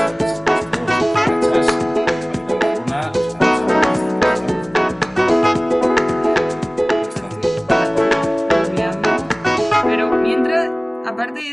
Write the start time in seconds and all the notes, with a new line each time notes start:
Already playing: A1 C#4 E4 A4
0.07 shaker
0.20 G#1 E4 A4, kick, shaker
0.35 shaker
0.47 B3 D#4 E4 F#4 G#4, finger snap, cross-stick
0.61 G#1, shaker
0.73 A1, finger snap, kick, cross-stick, shaker
0.88 B3 D#4 F#4, mid tom, shaker
1.00 E1 E4 G#4, open hi-hat
1.14 C#4 E4 G#4, mid tom, shaker
1.26 E1 B3 E4 G#4, kick, shaker
1.42 G#4 B4, shaker
1.53 B3 E4 G#4 B4, shaker
1.68 F#1, finger snap, cross-stick, shaker
1.80 kick, shaker
1.95 E4 G#4, shaker
2.07 G#1 G#4 B4, finger snap, cross-stick, open hi-hat
2.21 shaker
2.34 E1, kick, shaker
2.49 G#4 B4, shaker
2.61 E4 G#4, finger snap, cross-stick
2.75 shaker
2.88 kick, shaker
3.02 mid tom, shaker
3.14 A1 G#4 B4, open hi-hat, shaker
3.29 shaker
3.40 B1 F#3 A3 B3 D#4 F#4 A4 B4 D#5, kick, shaker
3.56 shaker
3.67 F#3 A3 B3 C#4 D#4 A4 C#5, shaker
3.75 D#4
3.83 A1 F#3 A3 C#4, finger snap, cross-stick, shaker
3.94 kick, shaker
4.09 shaker
4.21 B1 A3 B3 D#4 G#4 B4, finger snap, cross-stick
4.36 shaker
4.48 A1 F#4 A4, kick, shaker
4.63 shaker
4.75 B3 D#4 E4 F#4 G#4, finger snap, cross-stick
4.89 A1, shaker
5.02 B1, finger snap, kick, cross-stick, shaker
5.16 B3 D#4 F#4, mid tom, shaker
5.27 E1 B3 E4 G#4, open hi-hat
5.43 B3 E4 G#4, mid tom, shaker
5.55 E1, kick, shaker
5.70 G#4 B4, shaker
5.81 B3 E4 F#4 G#4 B4, shaker
5.90 G#4
5.97 F#1, finger snap, cross-stick, shaker
6.08 kick, shaker
6.23 E4 G#4, shaker
6.36 G#1 G#4 B4, finger snap, cross-stick
6.50 shaker
6.63 E1, kick, shaker
6.77 G#4 B4, shaker
6.89 E4 G#4, finger snap, cross-stick
7.04 shaker
7.16 kick, shaker
7.31 mid tom, shaker
7.43 G#1 G#4 B4, open hi-hat
7.57 mid tom, shaker
7.68 A1 B3 C#4 D#4 E4 F#4 A4 C#5 E5, kick, shaker
7.85 shaker
7.95 A3 C#4 E4 A4 C#5, shaker
8.11 G#1 E3 A3 C#4, finger snap, cross-stick, shaker
8.23 kick, shaker
8.38 shaker
8.50 A1 A3 C#4 E4 G#4 B4, finger snap, cross-stick
8.64 shaker
8.77 G#1 E4 A4, kick, shaker
8.92 shaker
9.04 B3 D#4 E4 F#4 G#4, finger snap, cross-stick
9.18 G#1, shaker
9.30 A1, finger snap, kick, cross-stick, shaker
9.45 B3 D#4 F#4, mid tom, shaker
9.57 E1 E4 G#4, open hi-hat
9.71 C#4 E4 G#4, mid tom, shaker
9.83 B3 E4 G#4
10.10 B3 E4 F#4